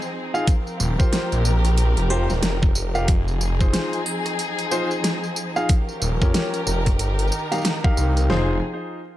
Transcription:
Already playing: string section F3 C4 D#4 G#4
0.02 tambourine
0.34 grand piano D#4 F4 G#4 F5, tambourine
0.47 string section F3 G4 A#4, kick, closed hi-hat, tambourine
0.67 tambourine
0.80 detuned saw bass D#1, tambourine
0.99 grand piano F4 G4 A#4 C5, kick, tambourine
1.12 grand piano F4 G4 A#4 C5, snare, closed hi-hat, tambourine
1.32 detuned saw bass A#1, closed hi-hat, tambourine
1.45 tambourine
1.65 cross-stick, closed hi-hat, tambourine
1.78 closed hi-hat, tambourine
1.97 detuned saw bass F1, closed hi-hat, tambourine
2.10 grand piano F4 G4 A#4 C5, tambourine
2.30 detuned saw bass D#1, snare, tambourine
2.43 detuned saw bass F1, snare, closed hi-hat, tambourine
2.62 kick, tambourine
2.75 tambourine
2.95 grand piano F4 G4 A#4 F5, tambourine
3.08 detuned saw bass F1, string section F3 C4 D#4 G#4, kick, closed hi-hat, tambourine
3.28 tambourine
3.41 tambourine
3.60 grand piano D#4 F4 G#4 C5, kick, tambourine
3.73 grand piano D#4 F4 G#4 C5, snare, closed hi-hat, tambourine
3.93 closed hi-hat, tambourine
4.06 tambourine
4.26 cross-stick, closed hi-hat, tambourine
4.39 closed hi-hat, tambourine
4.59 closed hi-hat, tambourine
4.71 grand piano D#4 F4 G#4 C5, tambourine
4.91 tambourine
5.04 snare, closed hi-hat, tambourine
5.24 tambourine
5.36 tambourine
5.56 grand piano D#4 F4 G#4 F5, tambourine
5.69 string section C#4 G4 A#4, kick, closed hi-hat, tambourine
5.89 tambourine
6.02 detuned saw bass D#1, tambourine
6.21 detuned saw bass F2, grand piano C#4 F4 G4 A#4, kick, tambourine
6.34 grand piano C#4 F4 G4 A#4, snare, closed hi-hat, tambourine
6.54 closed hi-hat, tambourine
6.67 detuned saw bass F1, tambourine
6.86 kick, cross-stick, closed hi-hat, tambourine
6.99 detuned saw bass G1, string section D#3 D#4, closed hi-hat, tambourine
7.19 closed hi-hat, tambourine
7.27 tambourine
7.32 tambourine
7.39 tambourine
7.52 grand piano D#4 G4 A#4 F5, snare, closed hi-hat, tambourine
7.54 snare, tambourine
7.58 snare, tambourine
7.60 snare, tambourine
7.63 snare
7.65 snare, closed hi-hat, tambourine
7.84 grand piano D#4 G4 A#4 F5, kick
7.97 detuned saw bass C2, tambourine
8.17 closed hi-hat, tambourine
8.30 detuned saw bass F1, string section F3 C4 D#4 G#4, grand piano D#4 F4 G#4 C5, snare

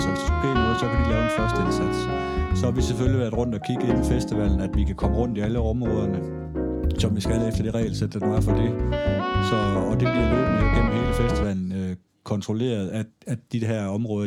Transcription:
Already playing: grand piano F#3 G#3 C#4 F4, tenor saxophone C#4
0.13 muted upright bass stroke
0.27 upright bass D#2, tenor saxophone F4
0.53 upright bass D#2, grand piano F#3 G#3 C#4 F4, tenor saxophone F#4
0.82 grand piano C#4 D#4, tenor saxophone C#4, muted upright bass stroke
0.96 upright bass D#2
1.10 upright bass A#1, tenor saxophone D#4
1.38 upright bass A#1, tenor saxophone F4
1.52 grand piano F#3 G#3 C#4 G#4
1.65 grand piano F#3 G#3 C#4 D#4, tenor saxophone F#4
2.08 upright bass C#2, grand piano F#3 G#3 C#4 F5
2.37 upright bass D#2
2.50 upright bass F#2
2.77 upright bass D#2, grand piano F#3 G#3 C#4 F4
2.92 muted upright bass stroke
3.05 upright bass G#2, grand piano C#4 F#4 C#5
3.20 muted upright bass stroke
3.34 upright bass D#2, grand piano D#5
3.62 grand piano F#5
3.75 grand piano F#3 G#3 C#4 F4
3.89 upright bass C#2, grand piano F3 G#3 C4 D#4
4.32 upright bass G#1, grand piano F3 G#3 C4 D#4
4.46 upright bass C#2
4.60 muted upright bass stroke
4.73 upright bass C#2
5.01 upright bass C#2, grand piano F3 G#3 C4 F4
5.28 grand piano C4 F4, muted upright bass stroke
5.44 upright bass C#2
5.57 upright bass D2
5.84 upright bass D#2, grand piano F#3 A#3 C4 F4
6.55 upright bass C2, grand piano F#3 A#3 C4 D#4
6.83 upright bass D#2
6.98 upright bass F#2
7.24 upright bass D2, grand piano F#3 A3 C4 E4
7.39 muted upright bass stroke
7.52 upright bass F#2, grand piano C4 F#4
7.68 muted upright bass stroke
7.81 upright bass G#1
8.21 grand piano F#3 A3 C4 F#4
8.37 upright bass G1
8.49 grand piano F#3 A3 B3 D4
8.79 upright bass B1
8.92 tenor saxophone D4, muted upright bass stroke
9.05 upright bass G2, grand piano F#3 A3 B3 C#4
9.20 tenor saxophone F#4
9.34 upright bass G2
9.47 grand piano B3 C#4, muted upright bass stroke
9.62 upright bass G1
9.74 grand piano F#3 A3 B3 C#4
9.91 upright bass B1
10.05 tenor saxophone E4
10.16 upright bass C#2, grand piano F#3 A3 B3 D4
10.31 grand piano E3 G#3 A3 C#4, tenor saxophone D#4, muted upright bass stroke
10.46 upright bass F#2
10.60 upright bass F#1, tenor saxophone C#4
10.72 grand piano E3 G#3 A3 C#4
10.88 tenor saxophone B3
11.02 upright bass E1
11.28 upright bass C#2, grand piano E3 G#3 A3 D#4

